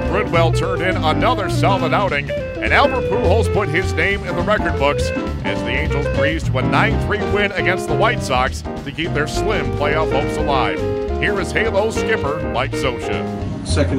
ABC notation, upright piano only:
X:1
M:4/4
L:1/8
Q:"Swing" 1/4=207
K:Ddor
V:1 name="Upright piano"
[C,F,B,D]2 z4 z [F,B,EG] | z8 | z3 [D,G,CE] z [C,F,B,D] z2 | z4 z [C,F,B,D] z [E,A,DF] |
z3 [D,G,CE] z [D,G,CD]3 | z4 z [G,_B,_DE]2 [F,B,_EG]- | [K:Fdor] [F,B,EG]2 z4 [G,CFA] z | z3 [F,B,EG] z2 [F,B,EF]2- |
[F,B,EF] z2 [G,CFA] z [F,B,EG]3 | z4 z [F,B,EG]2 [F,B,EG]- | [F,B,EG]2 [G,CFA] z2 [F,B,EG] z2 | z [CFGA]3 z3 [F,B,EG] |]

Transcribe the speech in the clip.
Bridwell turned in another solid outing, and Albert Pujols put his name in the record books as the Angels breeze to a 9-3 win against the White Sox to keep their slim playoff hopes alive. Here is Halo skipper Mike Scioscia. Second